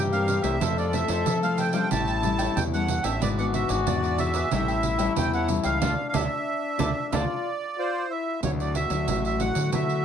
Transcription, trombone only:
Already playing: G4
0.61 A4
1.91 E4
3.21 F#4
4.52 E4
5.82 D4
7.12 F4
7.77 F4
8.09 E4
8.43 F#4

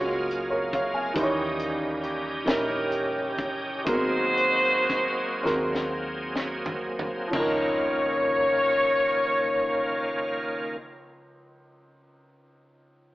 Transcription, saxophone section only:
1.16 G3 A#3 D#4
2.02 G4
2.46 C#4 G4 A#4
3.87 D#4 F#4 C5
7.34 C#5

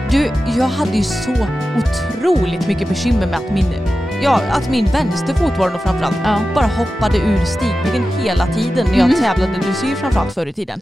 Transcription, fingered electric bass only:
0.10 D2
0.59 F#2
0.97 A1
1.48 D3
1.86 E2
2.36 E3
2.74 E2
3.11 E2
3.49 D2
3.61 E2
4.11 G2
4.49 B1
4.99 E3
5.36 E2
5.86 E3
6.24 E2
6.61 E2
6.99 B1
7.11 E2
7.61 E2
7.99 G2
8.48 E3
8.87 G2
9.36 G3
9.73 G2
10.12 G2

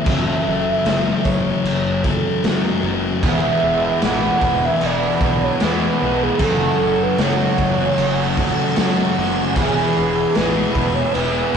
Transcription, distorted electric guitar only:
0.04 F#2 C#3 F#3
0.46 C#3 F#3
0.85 F#2 C#3 F#3
2.04 C#3 F#3
2.45 F#2 C#3 F#3
2.84 C#3 F#3
3.24 E2 B2 E3
3.64 B2 E3
4.03 E2 B2 E3
5.22 B2 E3
5.61 E2 B2 E3
6.01 B2 E3
6.40 F#2 C#3 F#3
6.80 C#3 F#3
7.19 F#2 C#3 F#3
8.39 C#3 F#3
8.77 F#2 C#3 F#3
9.18 C#3 F#3
9.57 E2 B2 E3
9.97 B2 E3
10.38 E2 B2 E3

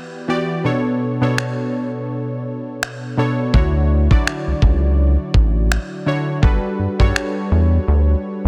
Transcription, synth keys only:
Already playing: E3 B3 F#4 G4 B4
0.28 E3 B3 F#4 G4 D5
0.64 B2 B3 D4 A4 C#5
1.21 B2 B3 D4 A4 C#5
3.17 B2 B3 D4 A4 C#5
3.53 D3 D4 E4 F#4 C#5
4.10 F#3 D4 E4 F#4 D5
6.06 D3 D4 E4 F#4 C#5
6.42 G3 D4 F#4 A4 B4
6.99 G3 D4 F#4 A4 C#5

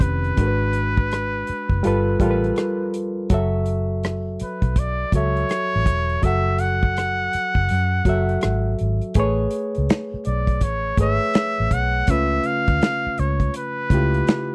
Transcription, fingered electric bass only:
0.02 F1
0.38 G#1
1.49 muted fingered electric bass stroke
1.71 F#1
1.86 G1
2.21 A1
3.31 F#1
4.41 muted fingered electric bass stroke
4.63 B1
5.14 C#2
5.76 A1
5.87 E1
6.24 F#1
7.35 muted fingered electric bass stroke
7.56 F#1
7.71 F#2
8.06 F#1
8.45 G#1
8.81 G#1
9.16 A1
9.78 C#2
10.14 muted fingered electric bass stroke
10.27 B1
10.63 A1
10.99 G#1
11.60 A1
11.72 B1
12.09 C#2
12.69 D2
13.06 muted fingered electric bass stroke
13.19 C#2
13.91 C#2

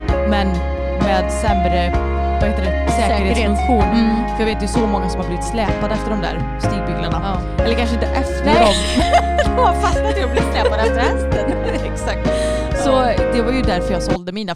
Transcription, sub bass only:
0.08 C#2
0.78 C2
1.48 C#2
1.94 C#2
3.81 G#1
4.52 A#1
5.21 G#1
5.69 G#1
7.58 C#2
8.29 C2
9.00 C#2
9.46 C#2
11.32 G#1
12.01 A#1
12.72 G#1
13.18 G#1

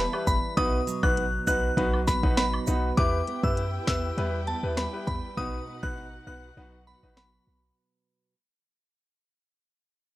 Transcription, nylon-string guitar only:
Already playing: E3 G3 B3 E4
0.27 B3
0.57 B2
0.87 F#3
1.17 B3
1.47 D#4
1.77 F#3
2.07 B3
2.37 D#4
2.67 B3
2.98 E4
3.28 B3
3.57 E4
3.88 B3
4.18 G3
4.48 B3
4.78 G3
5.08 B3
5.38 B2 D#4
5.68 B3
5.97 D#4
6.27 B3
6.57 F#3
6.87 B3
7.17 F#3
7.47 B3

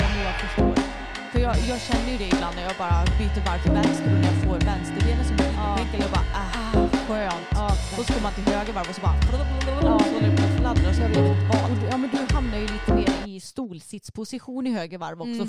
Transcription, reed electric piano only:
0.58 G#3 C4 F4
3.65 E3 C#4
3.70 D#4
6.74 G#3 C4 F4
9.81 C#4 E4
9.85 D#4
11.14 E3 C#4 G#4
12.88 G#3 C4 F4

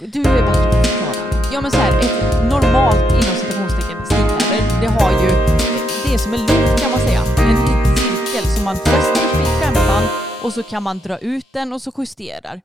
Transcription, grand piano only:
0.24 G#3 D#4 F4 C5
1.73 G#3 D#4 F4 C5
2.62 G#3 D#4 F4 C5
4.11 G#3 D#4 F4 G#4
5.00 A#3 D#4 G4 C5
6.48 A#3 D#4 G4 C5
7.37 A#3 D#4 G4 D#5
8.86 A#3 D#4 G4 B4 F5
8.93 C5
9.16 G5
9.46 A#5
9.75 G#3 D#4 F4 C5

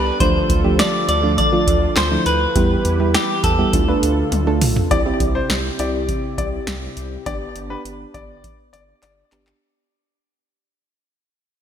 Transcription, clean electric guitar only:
Already playing: B4
0.20 C5
0.80 D5
1.09 D5
1.38 D5
1.97 C5
2.26 B4
3.15 G4
3.44 A4

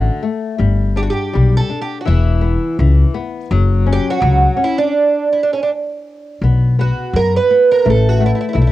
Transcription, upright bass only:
0.59 G1
1.35 B1
2.08 E1
2.79 C#2
3.51 F#1
4.22 C#2
6.41 B1
7.13 F#2
7.86 A1
8.55 B1

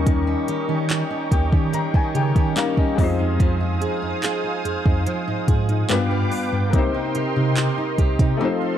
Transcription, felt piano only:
Already playing: G3 A#3 C#4 D#4 A#4
1.32 G5
1.74 A#5
1.95 G#5
2.16 G5
2.55 G3 A#3 C#4 D#4 A#4 F5
2.79 D#5
2.95 G#3 C4
2.99 D#4 F4 D#5
3.03 C5
5.89 G3 B3 D4 F4 B4
6.70 A#3 C4
6.74 D#4 G4
6.78 C5
8.37 A3 C4 D#4
8.43 F4 C5

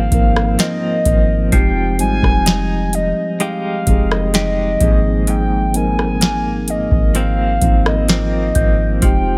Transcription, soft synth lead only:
Already playing: F5
0.60 D#5
1.54 G5
2.00 G#5
2.95 D#5
3.41 F5
4.12 D#5
4.35 D#5
5.29 G5
5.76 G#5
6.70 D#5
7.17 F5
7.87 D#5
8.11 D#5
9.04 G5

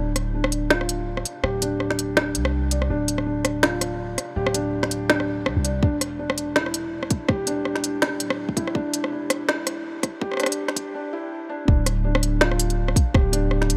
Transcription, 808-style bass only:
Already playing: D1
1.44 D1
2.35 C2
2.90 D1
4.36 D1
5.46 C2
5.56 C2
5.83 E1
7.29 E1
8.20 D1
8.75 E1
10.22 E1
11.68 D1
13.14 D1

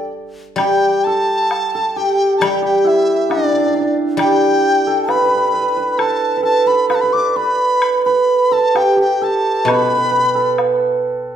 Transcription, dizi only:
Already playing: G5
0.57 G5
1.04 A5
1.97 G5
2.38 A5
2.43 G5
2.65 G5
2.88 E5
3.32 D5
4.21 G5
5.10 B5
5.93 B5
5.99 A5
6.44 A5
6.67 B5
6.90 B5
6.95 A5
7.01 B5
7.13 D6
7.36 B5
8.05 B5
8.53 A5
8.77 G5
9.01 G5
9.24 A5
9.71 B5

